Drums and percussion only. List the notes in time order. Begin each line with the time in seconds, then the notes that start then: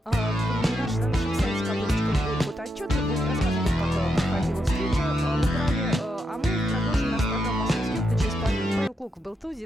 0.13 kick, closed hi-hat, shaker
0.39 closed hi-hat
0.64 snare, closed hi-hat
0.90 closed hi-hat
1.01 shaker
1.14 kick, closed hi-hat, shaker
1.39 kick, snare, closed hi-hat
1.64 closed hi-hat, shaker
1.90 kick, closed hi-hat, shaker
2.15 kick, snare, closed hi-hat
2.40 snare, closed hi-hat
2.66 closed hi-hat
2.78 shaker
2.91 kick, snare, closed hi-hat, shaker
3.16 closed hi-hat
3.41 kick, closed hi-hat, shaker
3.66 kick, closed hi-hat, shaker
3.92 closed hi-hat
4.17 snare, closed hi-hat
4.42 closed hi-hat
4.55 shaker
4.67 kick, closed hi-hat, shaker
4.93 kick, closed hi-hat
5.18 closed hi-hat, shaker
5.43 kick, closed hi-hat, shaker
5.56 shaker
5.68 kick, closed hi-hat
5.93 snare, closed hi-hat
6.18 closed hi-hat, shaker
6.33 shaker
6.44 kick, closed hi-hat
6.58 shaker
6.68 closed hi-hat
6.94 kick, closed hi-hat
7.19 kick, closed hi-hat, shaker
7.44 closed hi-hat
7.69 snare, closed hi-hat
7.95 closed hi-hat
8.09 shaker
8.20 kick, snare, closed hi-hat, shaker
8.46 kick, snare, closed hi-hat
8.71 closed hi-hat, shaker